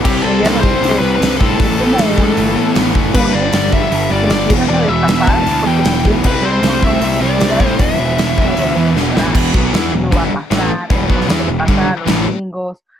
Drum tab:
CC |x---------------|----------------|x-------------x-|----------------|
HH |----o---o---o---|o---o---o---o---|----o---o---o---|----o---o---o---|
SD |----o-------o---|----o-------o---|----o-------o---|----o-------o---|
BD |o-----o-------o-|o-----o-------o-|o-----o-------o-|------o-------o-|

CC |x---------------|----------------|x---x---x---x---|x---x---x---x---|
HH |----o---o---o---|o---o---o-------|----------------|----------------|
SD |----o-------o---|----o-------o-o-|----o-------o---|---oo-------o---|
BD |o-----o-------o-|o-----o---------|o-o-----o-------|o-o-----o-------|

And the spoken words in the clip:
ella lo dice, es como un túnel que empiezas a destapar porque te empiezas a creer un montón de mentiras de no lo voy a lograr, no va a pasar, eso solamente le pasa a los gringos,